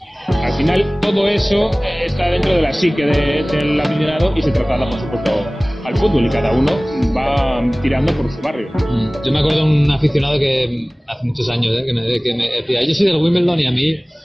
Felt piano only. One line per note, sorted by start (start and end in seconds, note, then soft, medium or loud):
0.68 0.99 G#4 medium
1.03 1.57 A4 medium
1.61 1.72 C#5 medium
1.74 2.28 B4 medium
2.32 2.43 A4 medium
3.50 3.81 C#5 medium
3.85 4.39 E5 medium
4.43 4.54 C#5 medium
4.56 5.10 C#5 medium
5.13 5.25 E5 medium
5.26 5.57 D5 medium
6.32 6.64 G#4 medium
6.67 7.22 A4 medium
7.26 7.37 C#5 medium
7.38 7.93 B4 medium
7.97 8.07 A4 medium
9.15 9.46 C#5 medium
9.50 10.04 E5 medium
10.09 10.53 C#5 medium
10.56 11.10 C#5 medium